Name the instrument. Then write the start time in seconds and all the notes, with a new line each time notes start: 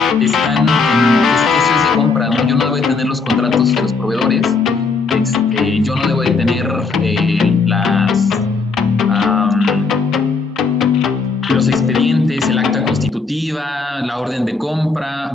overdriven electric guitar
0.00 E3 B3
0.11 D3 A3
0.34 F3 C4
0.46 D3 A3
0.56 D3 A3
0.68 D3 A3
0.79 C3 G3 C4
1.24 D3 A3 D4
1.47 E3 B3 E4
1.93 D3 A3
2.38 D3 B3
2.61 D3 B3
2.84 D3 C4
3.30 D3 B3
3.53 D3 B3
3.76 C3 G3
4.21 C3 A3
4.44 C3 A3
4.66 C3 A#3
5.12 C3 A3
5.35 C3 A3
5.58 G2 D3
6.03 G2 E3
6.26 G2 E3
6.49 G2 F3
6.94 G2 E3
7.17 G2 E3
7.40 A#2 F3
7.85 A#2 G3
8.09 A#2 G3
8.32 A#2 G#3
8.77 A#2 G3
9.00 A#2 G3
9.22 D3 A3
9.68 D3 B3
9.91 D3 B3
10.13 D3 C4
10.59 D3 B3
10.81 D3 B3
11.04 C3 G3
11.50 C3 A3
11.72 C3 A3
11.96 C3 A#3
12.42 C3 A3
12.64 C3 A3
12.88 G2 D3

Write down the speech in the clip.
están en, es que eso es de compra, ¿no? Yo no debo de tener los contratos de los proveedores, este, yo no debo de tener eh, las, los expedientes, el acta constitutiva, la orden de compra.